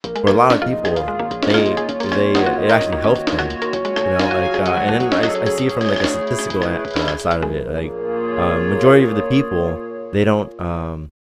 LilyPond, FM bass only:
\new Staff \with { instrumentName = "FM bass" } { \clef bass \time 4/4 \key bes \phrygian \tempo 4 = 130 bes,,16 r16 bes,,16 r8 bes,,4 ees,16 aes,,16 bes,,16 r4 | ees,,16 r16 ees,,16 r8 ees,,8. ees,,16 r4 aes,,16 ees,,16 r16 | ges,,16 r16 ges,,16 r8 ges,,4 ces,16 des,16 ges,,16 r4 | r1 |
bes,,2. r4 | r1 | }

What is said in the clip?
for a lot of people they they it actually helps them you know like uh and then i, I see it from like a statistical uh, side of it like uh majority of the people they don't um